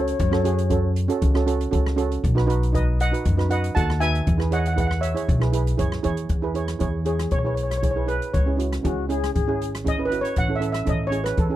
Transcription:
Already playing: C#2 C#4 F#4 A4 C#5
0.08 closed hi-hat
0.19 F#2, kick, closed hi-hat
0.32 C#4 F#4 A4, cross-stick
0.44 C#4 F#4 G#4, closed hi-hat
0.58 closed hi-hat
0.70 C#4 F#4 A4, kick, closed hi-hat
0.96 closed hi-hat
1.08 C#4 F#4 A4, closed hi-hat
1.22 C#2, kick, closed hi-hat
1.34 C#4 F#4 A4, cross-stick
1.46 C#4 F#4 A4, closed hi-hat
1.61 closed hi-hat
1.71 C#2 C#4 F#4 A4, kick, closed hi-hat
1.86 cross-stick
1.96 C#4 F#4 A4, closed hi-hat
2.12 closed hi-hat
2.24 B1, kick, closed hi-hat
2.35 D#4 F#4 B4, cross-stick
2.46 D#4 F#4 B4, closed hi-hat
2.63 closed hi-hat
2.73 D#4 F#4 B4 D#5, kick, closed hi-hat
3.00 D#5 F#5, closed hi-hat
3.12 D#4 F#4 B4, closed hi-hat
3.25 F#2, kick, closed hi-hat
3.37 D#4 F#4 B4, cross-stick
3.49 D#4 F#4 B4 D#5 F#5, closed hi-hat
3.64 closed hi-hat
3.75 D#2 D#4 F#4 A4 F#5 A5, kick, closed hi-hat
3.90 cross-stick
4.00 D#4 F#4 B4 E5 G#5, closed hi-hat
4.15 closed hi-hat
4.27 E2, kick, closed hi-hat
4.38 E4 G#4 B4, cross-stick
4.51 E4 G#4 C#5 D#5 F#5, closed hi-hat
4.59 F#5
4.66 F#5, closed hi-hat
4.73 E4 F#5
4.77 G#4 B4 F#5, kick, closed hi-hat
4.87 F#5, cross-stick
5.01 C#5 E5, closed hi-hat
5.14 E4 G#4 C#5, closed hi-hat
5.28 B1, kick, closed hi-hat
5.40 E4 G#4 B4, cross-stick
5.52 E4 G#4 B4, closed hi-hat
5.67 closed hi-hat
5.77 F#2 E4 G#4 C#5, kick, closed hi-hat
5.92 cross-stick
6.03 E2 E4 G#4 C#5, closed hi-hat
6.17 closed hi-hat
6.29 E2, kick, closed hi-hat
6.42 E4 G#4 B4
6.54 E4 G#4 C#5, closed hi-hat
6.68 cross-stick, closed hi-hat
6.79 E2 E4 G#4 C#5, kick, closed hi-hat
7.05 E4 G#4 C#5, closed hi-hat
7.19 cross-stick, closed hi-hat
7.31 B1 C#5, kick, closed hi-hat
7.39 C#5
7.44 E4 G#4 B4 C#5
7.55 C#5, closed hi-hat
7.63 C#5
7.70 C#5, cross-stick, closed hi-hat
7.77 C#5
7.82 E4 G#4 C#5, kick, closed hi-hat
7.91 C#5
7.96 E4 G#4 B4
8.06 E4 G#4 B4, closed hi-hat
8.22 closed hi-hat
8.34 C#2 C#5, kick, closed hi-hat
8.46 C#4 E4 G#4
8.57 C#4 E4 F#4, closed hi-hat
8.73 cross-stick, closed hi-hat
8.83 C#2 C#4 E4 F#4 G#4, kick, closed hi-hat
9.09 C#4 E4 G#4, closed hi-hat
9.24 cross-stick, closed hi-hat
9.34 G#1 G#4, kick, closed hi-hat
9.47 C#4 E4 G#4
9.62 closed hi-hat
9.75 cross-stick, closed hi-hat
9.84 C#4 E4 G#4, kick, closed hi-hat
9.88 D#5
9.98 C#4 E4 B4
10.05 B4
10.10 C#4 E4 F#4, closed hi-hat
10.21 C#5, closed hi-hat
10.36 A1 F#5, kick, closed hi-hat
10.48 C#4 E4 A4
10.56 E5
10.60 C#4 E4 A4, closed hi-hat
10.72 E5, cross-stick, closed hi-hat
10.85 A1 C#4 E4 A4, kick, closed hi-hat
10.89 D#5
11.07 C#4 C#5
11.12 E4 G#4, closed hi-hat
11.24 B4, cross-stick, closed hi-hat
11.37 E2 A4, kick, closed hi-hat
11.49 C#4 E4 G#4

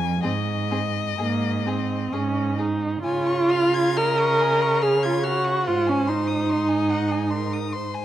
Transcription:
Already playing: F2 G#5
0.23 G#2 C4 G#4 D#5
0.71 C4 G#4
1.18 G#2 A#3 G#4
1.66 C4 G#4
2.13 G#2 C#4 G#4
2.58 D#4 G#4
3.03 C#3 F4 C#5 G#5
3.26 C#6
3.51 F5 F6
3.74 G#6
3.97 A#4 D#5 F6
4.20 C#6
4.42 G#5
4.62 C#6
4.81 G#4 C#5 F6
5.03 F4 G#6
5.24 F#4 F6
5.44 C#6
5.66 G#2 F4 C5 F#5
5.86 C#4 G#5
6.07 D#4 C6
6.27 D#6
6.49 D#5 C6
6.69 G#5
6.90 F#5
7.11 G#5
7.30 A#4 C6
7.53 D#6
7.73 C5 C6
7.94 G#5

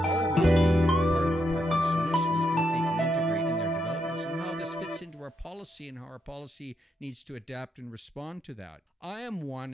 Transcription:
Already playing: F#2 D#4 A4 B4 D6
0.04 G5
0.37 E3 F#4
0.42 E2 D4 E4 G4 B4 D5
0.47 D5
0.56 B4
0.89 D6
1.71 D6
2.14 B5
2.57 A5
2.99 E5

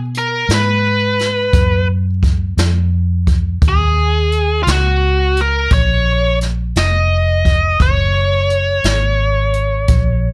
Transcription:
Already playing: B2
0.14 A#4, closed hi-hat
0.49 G#2, snare, closed hi-hat
0.54 B4
1.19 snare, closed hi-hat
1.53 F#2, kick, closed hi-hat
2.23 kick, closed hi-hat
2.57 F2, snare, closed hi-hat
3.27 kick, closed hi-hat
3.62 D#2, kick, closed hi-hat
3.68 G#4
4.32 closed hi-hat
4.63 C#2 F4, closed hi-hat
4.68 F#4, snare
5.37 closed hi-hat
5.41 A#4
5.71 A#1 C#5, kick, closed hi-hat
6.41 snare, closed hi-hat
6.75 F1 D#5, snare, closed hi-hat
7.45 kick, closed hi-hat
7.80 F#1 C#5, kick, closed hi-hat
8.50 closed hi-hat
8.84 G#1, snare, closed hi-hat
9.53 closed hi-hat
9.88 A#1, kick, closed hi-hat

